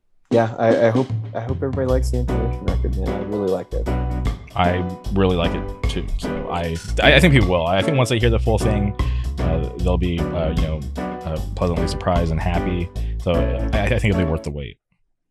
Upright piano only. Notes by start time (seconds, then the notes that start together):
2.28 D4 F#4 B4
3.07 D4 F#4 B4
3.32 D4 F#4 B4
3.86 D4 F#4 B4
4.65 D4 F#4 B4
5.44 D4 G4 B4
6.23 D4 G4 B4
6.48 D4 G4 B4
7.02 E4 A4 C#5
7.81 E4 A4 C#5
8.60 F#4 B4 D5
9.39 F#4 B4 D5
10.18 F#4 B4 D5
10.97 F#4 B4 D5
11.77 G4 B4 D5
12.55 G4 B4 D5
13.34 E4 A4 C#5
14.13 E4 A4 C#5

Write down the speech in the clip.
Yeah, I, I hope I hope everybody likes the Inclination record, man. I really like it. I really like it too. So I, I I think people will. I think once they hear the full thing, uh, they'll be, uh, you know, uh, pleasantly surprised and happy. So I, I think it'll be worth the wait.